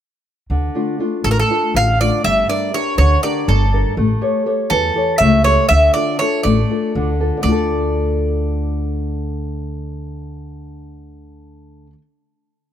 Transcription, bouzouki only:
1.24 1.31 A4 medium
1.31 1.38 A#4 medium
1.39 1.76 A4 medium
1.77 1.98 F5 loud
2.01 2.23 D5 medium
2.24 2.47 E5 medium
2.49 2.72 D5 medium
2.74 2.97 C#5 medium
2.98 3.21 C#5 medium
3.23 3.46 D5 medium
3.49 3.94 A4 medium
4.70 5.17 A4 medium
5.18 5.42 E5 medium
5.44 5.68 C#5 medium
5.69 5.92 E5 loud
5.94 6.19 D5 medium
6.19 6.42 C#5 medium
6.43 7.14 D5 medium
7.43 11.92 D5 medium

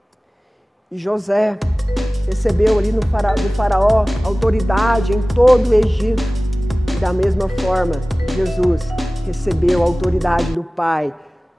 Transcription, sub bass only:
1.62 3.01 G1 loud
3.02 4.41 G1 loud
4.42 5.81 G1 loud
5.83 7.07 G1 loud
7.05 7.21 B1 medium
7.23 8.62 D1 loud
8.63 10.02 D1 loud
10.04 10.55 D1 loud

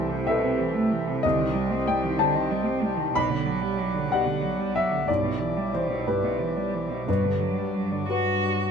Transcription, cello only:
0.00 0.11 E3 soft
0.09 0.29 C3 soft
0.27 0.45 B2 medium
0.43 0.61 C3 medium
0.59 0.76 E3 soft
0.74 0.93 A3 medium
0.91 1.08 E3 soft
1.06 1.23 C3 medium
1.24 1.40 D3 medium
1.39 1.56 D#3 medium
1.54 1.73 G3 medium
1.71 1.90 C4 medium
1.88 2.06 G3 medium
2.04 2.20 D#3 medium
2.18 2.36 D3 medium
2.35 2.52 D#3 medium
2.50 2.67 G3 soft
2.65 2.84 C4 medium
2.83 2.99 G3 soft
2.98 3.12 D#3 soft
3.13 3.31 B2 medium
3.29 3.47 D3 soft
3.46 3.62 F#3 medium
3.61 3.79 G3 medium
3.78 3.95 F#3 soft
3.93 4.11 D3 soft
4.10 4.27 B2 medium
4.25 4.43 D3 medium
4.41 4.60 F#3 soft
4.58 4.75 G3 soft
4.73 4.92 F#3 soft
4.90 5.05 D3 soft
5.06 5.25 G2 medium
5.24 5.41 B2 soft
5.40 5.58 E3 soft
5.57 5.75 G3 soft
5.73 5.91 E3 soft
5.90 6.09 B2 soft
6.07 6.25 G2 soft
6.24 6.42 B2 soft
6.41 6.58 E3 soft
6.56 6.75 G3 soft
6.74 6.92 E3 soft
6.91 7.07 B2 soft
7.08 7.25 B2 soft
7.24 7.42 D3 soft
7.40 7.60 F#3 soft
7.58 7.75 G3 soft
7.74 7.93 F#3 soft
7.91 8.08 D3 soft
8.08 8.71 F#4 medium

